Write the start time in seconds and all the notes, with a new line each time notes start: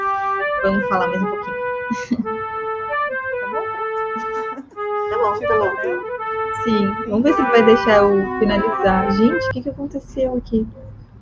Already playing: G4
0.39 D5
0.58 C5
0.82 B4
0.99 B4
1.22 G#4
1.42 B4
2.25 A4
2.90 D5
3.09 C5
3.32 B4
3.52 A4
4.76 G#4
5.43 D5
5.61 C5
5.85 B4
6.03 A4
6.08 B4
6.18 A4
7.26 G4 B4
7.37 A4
7.41 B4
7.90 G4
8.09 F#4
8.49 C4 E4
8.72 G4
8.79 F#4 G4
8.90 A4
9.30 C5